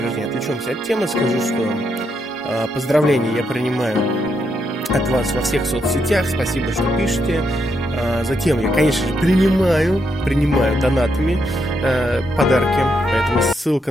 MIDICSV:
0, 0, Header, 1, 6, 480
1, 0, Start_track
1, 0, Tempo, 625000
1, 888, Time_signature, 6, 3, 24, 8
1, 10390, End_track
2, 0, Start_track
2, 0, Title_t, "Trumpet"
2, 0, Program_c, 0, 56
2, 9492, Note_on_c, 0, 70, 49
2, 9544, Note_on_c, 0, 68, 74
2, 9556, Note_off_c, 0, 70, 0
2, 10020, Note_on_c, 0, 70, 75
2, 10031, Note_off_c, 0, 68, 0
2, 10202, Note_off_c, 0, 70, 0
2, 10211, Note_on_c, 0, 69, 64
2, 10252, Note_on_c, 0, 70, 78
2, 10264, Note_off_c, 0, 69, 0
2, 10390, Note_off_c, 0, 70, 0
2, 10390, End_track
3, 0, Start_track
3, 0, Title_t, "Saxophone section"
3, 0, Program_c, 1, 65
3, 9538, Note_on_c, 1, 65, 62
3, 9542, Note_on_c, 1, 61, 62
3, 9554, Note_on_c, 1, 68, 85
3, 9992, Note_off_c, 1, 68, 0
3, 10034, Note_on_c, 1, 70, 80
3, 10225, Note_off_c, 1, 65, 0
3, 10227, Note_off_c, 1, 61, 0
3, 10260, Note_off_c, 1, 70, 0
3, 10262, Note_on_c, 1, 65, 64
3, 10263, Note_on_c, 1, 61, 60
3, 10269, Note_on_c, 1, 70, 82
3, 10390, Note_off_c, 1, 61, 0
3, 10390, Note_off_c, 1, 65, 0
3, 10390, Note_off_c, 1, 70, 0
3, 10390, End_track
4, 0, Start_track
4, 0, Title_t, "Upright piano"
4, 0, Program_c, 2, 0
4, 0, Control_c, 2, 64, 127
4, 0, Note_on_c, 2, 46, 41
4, 0, Note_on_c, 2, 58, 45
4, 0, Note_on_c, 2, 65, 40
4, 0, Note_on_c, 2, 68, 40
4, 0, Note_on_c, 2, 73, 49
4, 142, Note_off_c, 2, 46, 0
4, 854, Note_off_c, 2, 58, 0
4, 859, Note_off_c, 2, 65, 0
4, 863, Note_off_c, 2, 68, 0
4, 872, Note_on_c, 2, 58, 45
4, 880, Note_on_c, 2, 65, 42
4, 884, Note_on_c, 2, 46, 47
4, 888, Note_off_c, 2, 73, 0
4, 890, Note_on_c, 2, 66, 40
4, 897, Control_c, 2, 64, 0
4, 899, Note_on_c, 2, 73, 48
4, 1020, Control_c, 2, 64, 127
4, 1573, Note_off_c, 2, 46, 0
4, 2287, Note_off_c, 2, 58, 0
4, 2291, Note_off_c, 2, 65, 0
4, 2296, Note_off_c, 2, 66, 0
4, 2301, Note_off_c, 2, 73, 0
4, 2320, Note_on_c, 2, 56, 46
4, 2322, Note_on_c, 2, 63, 43
4, 2327, Note_on_c, 2, 44, 46
4, 2328, Note_on_c, 2, 66, 43
4, 2333, Note_on_c, 2, 73, 52
4, 2334, Control_c, 2, 64, 0
4, 2448, Control_c, 2, 64, 127
4, 3013, Note_off_c, 2, 44, 0
4, 3021, Note_off_c, 2, 56, 0
4, 3030, Note_off_c, 2, 63, 0
4, 3032, Note_off_c, 2, 66, 0
4, 3032, Note_on_c, 2, 56, 48
4, 3041, Note_on_c, 2, 63, 39
4, 3044, Note_on_c, 2, 66, 42
4, 3045, Note_on_c, 2, 44, 42
4, 3047, Note_off_c, 2, 73, 0
4, 3051, Note_on_c, 2, 72, 45
4, 3053, Control_c, 2, 64, 0
4, 3171, Control_c, 2, 64, 127
4, 3732, Note_off_c, 2, 44, 0
4, 3745, Note_off_c, 2, 56, 0
4, 3753, Note_off_c, 2, 63, 0
4, 3756, Note_off_c, 2, 66, 0
4, 3757, Note_on_c, 2, 56, 42
4, 3765, Note_on_c, 2, 63, 40
4, 3766, Note_off_c, 2, 72, 0
4, 3766, Note_on_c, 2, 44, 44
4, 3768, Note_on_c, 2, 66, 44
4, 3772, Control_c, 2, 64, 0
4, 3772, Note_on_c, 2, 73, 49
4, 3912, Control_c, 2, 64, 127
4, 4453, Note_off_c, 2, 44, 0
4, 4475, Note_on_c, 2, 57, 42
4, 4477, Note_off_c, 2, 66, 0
4, 4479, Note_off_c, 2, 56, 0
4, 4479, Note_on_c, 2, 65, 40
4, 4483, Note_off_c, 2, 63, 0
4, 4486, Note_off_c, 2, 73, 0
4, 4488, Note_on_c, 2, 66, 40
4, 4489, Note_on_c, 2, 75, 52
4, 4491, Control_c, 2, 64, 0
4, 4648, Control_c, 2, 64, 127
4, 5188, Note_off_c, 2, 65, 0
4, 5190, Note_on_c, 2, 58, 48
4, 5198, Note_off_c, 2, 57, 0
4, 5200, Note_on_c, 2, 65, 45
4, 5205, Note_off_c, 2, 66, 0
4, 5205, Note_off_c, 2, 75, 0
4, 5206, Note_on_c, 2, 46, 46
4, 5209, Note_on_c, 2, 68, 42
4, 5211, Control_c, 2, 64, 0
4, 5220, Note_on_c, 2, 72, 40
4, 5260, Note_off_c, 2, 72, 0
4, 5269, Note_on_c, 2, 73, 52
4, 5355, Control_c, 2, 64, 127
4, 5893, Note_off_c, 2, 46, 0
4, 6608, Note_off_c, 2, 58, 0
4, 6613, Note_off_c, 2, 65, 0
4, 6618, Note_off_c, 2, 68, 0
4, 6630, Note_on_c, 2, 56, 49
4, 6640, Note_on_c, 2, 63, 46
4, 6644, Note_on_c, 2, 44, 49
4, 6648, Note_on_c, 2, 66, 45
4, 6649, Note_off_c, 2, 73, 0
4, 6653, Control_c, 2, 64, 0
4, 6659, Note_on_c, 2, 71, 41
4, 6701, Note_off_c, 2, 71, 0
4, 6710, Note_on_c, 2, 72, 52
4, 6771, Control_c, 2, 64, 127
4, 7334, Note_off_c, 2, 44, 0
4, 8050, Note_off_c, 2, 56, 0
4, 8056, Note_off_c, 2, 63, 0
4, 8060, Note_off_c, 2, 66, 0
4, 8078, Note_on_c, 2, 56, 53
4, 8088, Note_on_c, 2, 61, 44
4, 8092, Note_off_c, 2, 72, 0
4, 8095, Note_on_c, 2, 49, 52
4, 8098, Control_c, 2, 64, 0
4, 8100, Note_on_c, 2, 63, 38
4, 8109, Note_on_c, 2, 72, 56
4, 8143, Note_off_c, 2, 63, 0
4, 8148, Note_on_c, 2, 65, 46
4, 8227, Control_c, 2, 64, 127
4, 8782, Note_off_c, 2, 49, 0
4, 9497, Note_off_c, 2, 56, 0
4, 9502, Note_off_c, 2, 61, 0
4, 9512, Note_off_c, 2, 72, 0
4, 9524, Note_off_c, 2, 65, 0
4, 9531, Note_on_c, 2, 56, 75
4, 9536, Note_on_c, 2, 65, 65
4, 9540, Control_c, 2, 64, 0
4, 9541, Note_on_c, 2, 54, 66
4, 9545, Note_on_c, 2, 70, 78
4, 9656, Control_c, 2, 64, 127
4, 10179, Note_off_c, 2, 56, 0
4, 10181, Note_off_c, 2, 65, 0
4, 10184, Note_off_c, 2, 54, 0
4, 10185, Note_off_c, 2, 70, 0
4, 10253, Note_on_c, 2, 56, 60
4, 10258, Note_on_c, 2, 65, 61
4, 10263, Note_on_c, 2, 54, 55
4, 10267, Note_on_c, 2, 72, 69
4, 10390, Note_off_c, 2, 54, 0
4, 10390, Note_off_c, 2, 56, 0
4, 10390, Note_off_c, 2, 65, 0
4, 10390, Note_off_c, 2, 72, 0
4, 10390, End_track
5, 0, Start_track
5, 0, Title_t, "Tonewheel organ"
5, 0, Program_c, 3, 16
5, 0, Note_on_c, 3, 49, 33
5, 0, Note_on_c, 3, 56, 46
5, 0, Note_on_c, 3, 58, 38
5, 0, Note_on_c, 3, 61, 43
5, 0, Note_on_c, 3, 65, 60
5, 143, Note_off_c, 3, 56, 0
5, 144, Note_off_c, 3, 61, 0
5, 170, Note_off_c, 3, 49, 0
5, 178, Note_off_c, 3, 65, 0
5, 180, Note_on_c, 3, 49, 31
5, 182, Note_on_c, 3, 56, 26
5, 183, Note_on_c, 3, 68, 63
5, 186, Note_on_c, 3, 61, 45
5, 188, Note_on_c, 3, 65, 45
5, 391, Note_off_c, 3, 49, 0
5, 392, Note_off_c, 3, 56, 0
5, 861, Note_off_c, 3, 58, 0
5, 865, Note_off_c, 3, 61, 0
5, 866, Note_off_c, 3, 65, 0
5, 882, Note_on_c, 3, 54, 40
5, 883, Note_on_c, 3, 70, 72
5, 885, Note_on_c, 3, 56, 34
5, 886, Note_on_c, 3, 61, 54
5, 888, Note_on_c, 3, 77, 51
5, 889, Note_on_c, 3, 58, 41
5, 916, Note_off_c, 3, 68, 0
5, 1572, Note_off_c, 3, 54, 0
5, 1573, Note_off_c, 3, 56, 0
5, 1574, Note_off_c, 3, 61, 0
5, 1575, Note_off_c, 3, 77, 0
5, 1576, Note_off_c, 3, 58, 0
5, 1597, Note_on_c, 3, 61, 45
5, 1601, Note_on_c, 3, 68, 62
5, 1601, Note_on_c, 3, 77, 45
5, 1625, Note_off_c, 3, 70, 0
5, 2289, Note_off_c, 3, 61, 0
5, 2291, Note_off_c, 3, 68, 0
5, 2291, Note_off_c, 3, 77, 0
5, 2316, Note_on_c, 3, 49, 37
5, 2324, Note_on_c, 3, 54, 34
5, 2324, Note_on_c, 3, 63, 50
5, 2325, Note_on_c, 3, 66, 62
5, 2329, Note_on_c, 3, 61, 48
5, 2330, Note_on_c, 3, 58, 39
5, 2638, Note_off_c, 3, 49, 0
5, 2642, Note_off_c, 3, 54, 0
5, 2646, Note_off_c, 3, 58, 0
5, 3012, Note_off_c, 3, 63, 0
5, 3014, Note_off_c, 3, 61, 0
5, 3029, Note_on_c, 3, 54, 31
5, 3031, Note_on_c, 3, 48, 32
5, 3036, Note_on_c, 3, 68, 59
5, 3038, Note_on_c, 3, 63, 42
5, 3039, Note_on_c, 3, 58, 41
5, 3041, Note_on_c, 3, 60, 42
5, 3064, Note_off_c, 3, 66, 0
5, 3724, Note_off_c, 3, 54, 0
5, 3725, Note_off_c, 3, 48, 0
5, 3728, Note_off_c, 3, 63, 0
5, 3729, Note_off_c, 3, 58, 0
5, 3730, Note_off_c, 3, 60, 0
5, 3759, Note_on_c, 3, 49, 38
5, 3760, Note_on_c, 3, 66, 50
5, 3761, Note_on_c, 3, 54, 32
5, 3761, Note_on_c, 3, 61, 51
5, 3761, Note_on_c, 3, 70, 62
5, 3762, Note_on_c, 3, 58, 40
5, 3780, Note_off_c, 3, 68, 0
5, 4449, Note_off_c, 3, 49, 0
5, 4450, Note_off_c, 3, 54, 0
5, 4450, Note_off_c, 3, 61, 0
5, 4450, Note_off_c, 3, 66, 0
5, 4451, Note_off_c, 3, 58, 0
5, 4475, Note_on_c, 3, 51, 37
5, 4475, Note_on_c, 3, 54, 31
5, 4482, Note_on_c, 3, 63, 42
5, 4484, Note_on_c, 3, 57, 38
5, 4484, Note_on_c, 3, 69, 58
5, 4486, Note_on_c, 3, 60, 43
5, 4503, Note_off_c, 3, 70, 0
5, 5167, Note_off_c, 3, 54, 0
5, 5168, Note_off_c, 3, 51, 0
5, 5171, Note_off_c, 3, 63, 0
5, 5172, Note_off_c, 3, 57, 0
5, 5173, Note_off_c, 3, 60, 0
5, 5201, Note_on_c, 3, 49, 39
5, 5207, Note_on_c, 3, 56, 34
5, 5209, Note_on_c, 3, 70, 64
5, 5210, Note_on_c, 3, 61, 46
5, 5212, Note_on_c, 3, 58, 44
5, 5216, Note_on_c, 3, 65, 47
5, 5224, Note_off_c, 3, 69, 0
5, 5895, Note_off_c, 3, 61, 0
5, 5898, Note_off_c, 3, 65, 0
5, 5909, Note_off_c, 3, 56, 0
5, 5911, Note_off_c, 3, 49, 0
5, 5918, Note_on_c, 3, 56, 44
5, 5920, Note_on_c, 3, 49, 32
5, 5923, Note_on_c, 3, 61, 42
5, 5925, Note_on_c, 3, 65, 54
5, 5947, Note_off_c, 3, 70, 0
5, 6137, Note_off_c, 3, 49, 0
5, 6613, Note_off_c, 3, 61, 0
5, 6614, Note_off_c, 3, 56, 0
5, 6617, Note_off_c, 3, 58, 0
5, 6645, Note_on_c, 3, 48, 40
5, 6648, Note_on_c, 3, 54, 37
5, 6651, Note_on_c, 3, 58, 42
5, 6653, Note_on_c, 3, 63, 46
5, 6654, Note_on_c, 3, 60, 48
5, 6655, Note_on_c, 3, 66, 63
5, 6666, Note_off_c, 3, 65, 0
5, 7099, Note_off_c, 3, 66, 0
5, 7127, Note_on_c, 3, 68, 67
5, 7335, Note_off_c, 3, 48, 0
5, 7336, Note_off_c, 3, 54, 0
5, 7338, Note_off_c, 3, 58, 0
5, 7339, Note_off_c, 3, 60, 0
5, 7339, Note_off_c, 3, 63, 0
5, 7349, Note_off_c, 3, 68, 0
5, 7365, Note_on_c, 3, 60, 40
5, 7365, Note_on_c, 3, 66, 56
5, 7366, Note_on_c, 3, 63, 44
5, 7845, Note_off_c, 3, 63, 0
5, 7854, Note_on_c, 3, 63, 63
5, 7860, Note_off_c, 3, 66, 0
5, 8022, Note_off_c, 3, 60, 0
5, 8031, Note_on_c, 3, 60, 43
5, 8042, Note_off_c, 3, 63, 0
5, 8079, Note_on_c, 3, 51, 44
5, 8086, Note_off_c, 3, 60, 0
5, 8086, Note_on_c, 3, 53, 43
5, 8087, Note_on_c, 3, 56, 39
5, 8091, Note_on_c, 3, 61, 53
5, 8091, Note_on_c, 3, 72, 45
5, 9259, Note_off_c, 3, 56, 0
5, 9261, Note_off_c, 3, 53, 0
5, 9261, Note_off_c, 3, 61, 0
5, 9496, Note_off_c, 3, 51, 0
5, 9502, Note_off_c, 3, 72, 0
5, 10390, End_track
6, 0, Start_track
6, 0, Title_t, "Fingered electric bass"
6, 0, Program_c, 4, 33
6, 3760, Note_on_c, 4, 32, 69
6, 4450, Note_off_c, 4, 32, 0
6, 4482, Note_on_c, 4, 29, 66
6, 4931, Note_off_c, 4, 29, 0
6, 4963, Note_on_c, 4, 33, 60
6, 5183, Note_off_c, 4, 33, 0
6, 5203, Note_on_c, 4, 34, 73
6, 5892, Note_off_c, 4, 34, 0
6, 5915, Note_on_c, 4, 29, 63
6, 6368, Note_off_c, 4, 29, 0
6, 6398, Note_on_c, 4, 31, 62
6, 6621, Note_off_c, 4, 31, 0
6, 6639, Note_on_c, 4, 32, 75
6, 7332, Note_off_c, 4, 32, 0
6, 7364, Note_on_c, 4, 30, 65
6, 7815, Note_off_c, 4, 30, 0
6, 7843, Note_on_c, 4, 36, 64
6, 8065, Note_off_c, 4, 36, 0
6, 8080, Note_on_c, 4, 37, 78
6, 8774, Note_off_c, 4, 37, 0
6, 8812, Note_on_c, 4, 29, 64
6, 9261, Note_off_c, 4, 29, 0
6, 9296, Note_on_c, 4, 29, 62
6, 9514, Note_off_c, 4, 29, 0
6, 9537, Note_on_c, 4, 30, 93
6, 10224, Note_off_c, 4, 30, 0
6, 10252, Note_on_c, 4, 29, 71
6, 10390, Note_off_c, 4, 29, 0
6, 10390, End_track
0, 0, End_of_file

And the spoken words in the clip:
рождения. Отвлечемся от темы. Скажу, что а, поздравления я принимаю от вас во всех соцсетях. Спасибо, что пишете. А, затем я, конечно же, принимаю, принимаю донатами э, подарки, поэтому ссылка